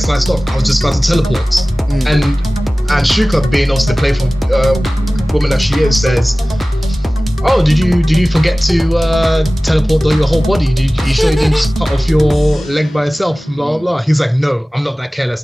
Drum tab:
CC |----------------|----------------|----------------|----------------|
HH |xxoxxxoxxxoxxxox|xxoxxxoxxxoxxxox|xxoxxxoxxxoxxxox|xxoxxxoxxxoxxxox|
CP |----x-------x---|----x-------x---|----x-------x---|----x-------x---|
T2 |o-o--o-o--o-o--o|-o--o-o--o-o--o-|o--o-o--o-o--o-o|-o-o--o-o--o-o--|
BD |o---o---o---o---|o---o---o---o---|o---o---o---o---|o---o---o---o---|

CC |----------------|----------------|----------------|x---------------|
HH |xxoxxxoxxxoxxxox|xxoxxxoxxxoxxxox|xxoxxxoxxxoxxxox|----------------|
CP |----x-------x---|----x-------x---|----x----x--x---|----------------|
T2 |o-o--o-o--o-o--o|-o--o-o--o-o--o-|o--o-o--o-o--o-o|----------------|
BD |o---o---o---o---|o---o---o---o---|o---o---o---o---|o---------------|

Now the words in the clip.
sliced off? I was just about to teleport, and and Shuka, being also the playful uh, woman that she is, says, "Oh, did you did you forget to uh, teleport the, your whole body? Did you, you sure you didn't just cut off your leg by itself?" Blah blah. blah. He's like, "No, I'm not that careless.